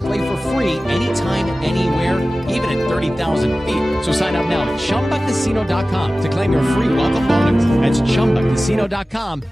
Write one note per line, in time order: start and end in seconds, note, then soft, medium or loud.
0.04 0.81 C2 medium
0.04 0.81 C3 soft
0.04 0.84 E3 medium
0.04 0.84 G3 soft
0.04 0.29 C4 medium
0.04 0.84 C4 soft
0.04 0.29 E4 medium
0.04 0.45 E4 medium
0.04 0.29 G4 medium
0.04 0.45 G4 medium
0.04 0.84 G4 medium
0.04 0.42 B4 medium
0.04 0.29 E5 medium
0.45 0.69 C4 medium
0.45 0.69 E4 medium
0.45 0.83 E4 medium
0.45 0.69 G4 medium
0.45 0.83 G4 medium
0.45 0.86 C5 medium
0.45 0.69 E5 medium
0.85 1.23 G2 medium
0.85 1.25 D3 soft
0.85 1.26 G3 soft
0.85 0.98 A#3 medium
0.85 1.25 A#3 medium
0.85 0.98 F4 medium
0.85 1.23 F4 medium
0.85 1.26 F4 medium
0.85 0.98 G4 medium
0.85 1.07 A#4 medium
0.85 1.07 D5 medium
0.85 0.98 D5 medium
1.07 1.17 A#3 medium
1.07 1.62 D4 medium
1.07 1.62 E4 medium
1.07 1.17 F4 medium
1.07 1.17 G4 medium
1.07 1.66 A#4 medium
1.07 1.17 D5 medium
1.24 1.63 C2 medium
1.24 1.63 C3 medium
1.24 1.67 D3 medium
1.24 1.50 A#3 medium
1.24 1.67 A#3 soft
1.24 1.64 C4 medium
1.24 1.49 D4 medium
1.24 1.50 E4 medium
1.24 1.67 E4 medium
1.24 1.50 C5 medium
1.65 3.23 C2 medium
1.65 3.23 C3 medium
1.65 3.24 C3 medium
1.65 3.24 F3 soft
1.65 1.90 A3 medium
1.65 3.23 A3 soft
1.65 1.90 C4 medium
1.65 3.24 C4 medium
1.65 2.44 C4 medium
1.65 1.90 F4 medium
1.65 2.43 F4 medium
1.65 3.24 A4 medium
1.65 2.28 A4 medium
1.65 1.90 C5 medium
2.06 2.31 A3 medium
2.06 2.31 C4 medium
2.06 2.31 F4 medium
2.06 2.31 A4 medium
2.29 2.45 A4 medium
2.46 2.59 A3 medium
2.46 2.59 C4 medium
2.46 3.23 F4 medium
2.46 2.59 F4 medium
2.46 3.23 A4 medium
2.46 3.05 C5 medium
2.46 2.59 D5 medium
2.69 2.79 A3 medium
2.69 2.79 C4 medium
2.69 2.79 F4 medium
2.69 2.79 A4 medium
2.86 3.11 A3 medium
2.86 3.11 C4 medium
2.86 3.11 F4 medium
2.86 3.11 D5 medium
3.26 4.84 D2 soft
3.26 4.84 D3 medium
3.26 3.32 E3 soft
3.26 3.51 A3 medium
3.26 4.85 A3 soft
3.26 3.51 D4 medium
3.26 4.85 D4 soft
3.26 4.04 D4 medium
3.26 3.52 F#4 medium
3.26 3.68 F#4 medium
3.26 4.85 A4 medium
3.26 3.65 B4 medium
3.26 3.52 D5 medium
3.31 4.87 F#3 medium
3.67 3.92 A3 medium
3.67 3.92 D4 medium
3.67 3.92 F#4 medium
3.67 4.07 F#4 medium
3.67 4.07 A4 medium
3.67 3.92 B4 medium
3.67 4.09 C5 medium
4.08 4.21 A3 medium
4.08 4.20 D4 medium
4.08 4.30 F#4 medium
4.08 4.21 F#4 medium
4.08 4.85 A4 medium
4.08 4.31 D5 medium
4.08 4.21 E5 medium
4.30 4.40 A3 medium
4.30 4.40 D4 medium
4.30 4.84 D4 medium
4.30 4.40 F#4 medium
4.30 4.85 F#4 medium
4.30 4.88 B4 medium
4.30 4.40 D5 medium
4.49 4.73 A3 medium
4.49 4.73 D4 medium
4.49 4.73 F#4 medium
4.49 4.73 D5 medium
4.88 5.65 G2 medium
4.88 5.66 D3 medium
4.88 5.67 G3 soft
4.88 5.67 C4 soft
4.88 5.13 C4 medium
4.88 5.66 C4 medium
4.88 5.13 D4 medium
4.88 5.66 D4 medium
4.88 5.67 G4 medium
4.88 5.13 G4 medium
4.88 5.53 A4 medium
4.88 5.13 D5 medium
5.28 5.53 C4 medium
5.28 5.53 D4 medium
5.28 5.53 G4 medium
5.28 5.53 A4 medium
5.54 5.69 A4 medium
5.67 6.46 G2 medium
5.67 6.47 D3 medium
5.67 6.47 G3 soft
5.67 6.47 B3 soft
5.67 5.82 B3 medium
5.67 5.81 D4 medium
5.67 6.46 D4 medium
5.67 6.47 G4 medium
5.67 5.82 G4 medium
5.67 5.82 D5 medium
5.72 6.47 G4 medium
5.72 6.34 B4 medium
5.92 6.01 B3 medium
5.92 6.01 D4 medium
5.92 6.01 G4 medium
5.92 6.01 A4 medium
6.08 6.33 B3 medium
6.08 6.33 D4 medium
6.08 6.33 G4 soft
6.08 6.33 E5 medium
6.48 7.25 C2 medium
6.48 7.25 C3 medium
6.48 7.28 C3 medium
6.48 6.87 E3 medium
6.48 7.28 G3 medium
6.48 6.88 G3 medium
6.48 6.87 B3 loud
6.48 6.73 C4 medium
6.48 6.73 E4 medium
6.48 7.28 E4 medium
6.48 6.73 G4 loud
6.88 7.26 E3 medium
6.88 7.26 G3 medium
6.88 7.13 C4 medium
6.88 7.29 C4 loud
6.88 7.13 E4 medium
6.88 7.13 A4 medium
7.29 7.67 G2 medium
7.29 7.67 D3 medium
7.29 7.66 F3 medium
7.29 7.70 F3 medium
7.29 7.53 G3 medium
7.29 7.68 G3 medium
7.29 7.53 A#3 medium
7.29 7.50 A#3 medium
7.29 7.67 A#3 medium
7.29 7.52 D4 loud
7.29 7.53 D4 medium
7.29 7.69 F4 medium
7.29 7.54 F4 medium
7.29 7.54 A#4 medium
7.51 8.05 D3 medium
7.51 8.05 E3 medium
7.51 8.05 A#3 loud
7.69 8.07 C2 medium
7.69 8.07 C3 medium
7.69 8.09 D3 medium
7.69 8.09 G3 medium
7.69 7.94 G3 medium
7.69 8.09 A#3 medium
7.69 8.08 C4 medium
7.69 7.94 C4 medium
7.69 7.94 D4 medium
7.69 8.09 E4 medium
7.69 7.94 E4 medium
7.69 7.94 A#4 medium
8.08 8.85 C2 medium
8.08 8.85 C3 medium
8.08 8.85 F3 medium
8.08 8.15 G#3 soft
8.08 8.71 A3 loud
8.08 8.33 C4 medium
8.08 8.85 C4 medium
8.08 8.34 F4 medium
8.08 8.34 A4 loud
8.14 8.85 A3 medium
8.49 8.74 C4 medium
8.49 8.74 F4 medium
8.49 8.74 A4 medium
8.72 8.85 A3 medium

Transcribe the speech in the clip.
play for free anytime, anywhere, even at 30,000 feet. So sign up now at chumbacasino.com to claim your free welcome bonus. That's chumbacasino.com